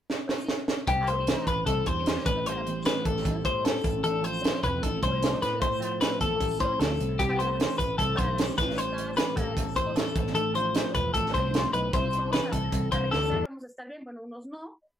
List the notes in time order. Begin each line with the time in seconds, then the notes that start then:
0.10 snare
0.29 snare
0.48 snare
0.68 snare
0.87 C2 C3 C4 G4, kick, closed hi-hat
1.07 A3 C5, closed hi-hat
1.27 E3 C4, snare, closed hi-hat
1.47 A1 E4 B4, kick, closed hi-hat
1.66 C2 C4 A4, kick, closed hi-hat
1.86 E2 G2 G3 C5, kick, closed hi-hat
1.97 A3
2.06 G4, snare, closed hi-hat
2.17 snare
2.25 A1 A2 C4 B4, kick, closed hi-hat
2.46 G3 C5, closed hi-hat
2.67 E3 C4, closed hi-hat
2.85 G4 B4, snare, closed hi-hat
3.05 A1 C4 A4, kick, closed hi-hat
3.17 snare
3.24 A1 E2 G3, kick, closed hi-hat
3.45 A2 E4 C5, kick, closed hi-hat
3.65 A4, snare, closed hi-hat
3.84 A1 A2 C4, kick, closed hi-hat
4.03 A1 A3 A4, closed hi-hat
4.21 F3 C4 C5, closed hi-hat
4.42 E4, snare, closed hi-hat
4.63 E1 C4 B4, kick, closed hi-hat
4.81 A1 A2 A3 A4, kick, closed hi-hat
5.02 C2 E4 C5, kick, closed hi-hat
5.23 snare, closed hi-hat
5.41 A2 C4 B4, snare, closed hi-hat
5.61 A3 C5, kick, closed hi-hat
5.79 F3 C4, closed hi-hat
6.01 E4 B4, snare, closed hi-hat
6.21 A1 C4 A4, kick, closed hi-hat
6.40 A1 A2 G3, kick, closed hi-hat
6.51 A3
6.60 A2 E4 C5, kick, closed hi-hat
6.80 D2 A4, snare, closed hi-hat
7.00 C2 A2 C4, closed hi-hat
7.19 C2 C3 C4 G4, kick, closed hi-hat
7.39 A3 C5, closed hi-hat
7.59 E3 C4, snare, closed hi-hat
7.78 A1 E4 B4, kick, closed hi-hat
7.98 C2 C4 A4, kick, closed hi-hat
8.17 B1 G2 A3 C5, kick, closed hi-hat
8.38 G4, snare, closed hi-hat
8.58 A1 A2 C4 B4, kick, snare, closed hi-hat
8.70 snare
8.78 G3 C5, closed hi-hat
8.98 E3 C4, closed hi-hat
9.17 G4 B4, snare, closed hi-hat
9.36 A1 C4 A4, kick, closed hi-hat
9.57 A1 E2 G3, kick, closed hi-hat
9.76 A2 E4 C5, kick, closed hi-hat
9.96 A4, snare, closed hi-hat
10.16 A1 A2 C4, kick, closed hi-hat
10.27 snare
10.35 A1 A3 A4, closed hi-hat
10.55 F3 C4 C5, closed hi-hat
10.75 E4, snare, closed hi-hat
10.94 E1 C4 B4, kick, closed hi-hat
11.14 A1 A2 A3 A4, kick, closed hi-hat
11.26 snare
11.34 C2 E4 C5, kick, closed hi-hat
11.54 snare, closed hi-hat
11.73 B1 A2 C4 B4, closed hi-hat
11.92 C2 C3 C4 C5, kick, closed hi-hat
12.13 B3, closed hi-hat
12.33 E3 C4 B4, snare, closed hi-hat
12.52 C2 E4 A4, kick, closed hi-hat
12.72 C2 C4, kick, closed hi-hat
12.92 C2 G2 B3 C5, kick, closed hi-hat
13.11 D2 E4 A4, snare
13.32 E2, floor tom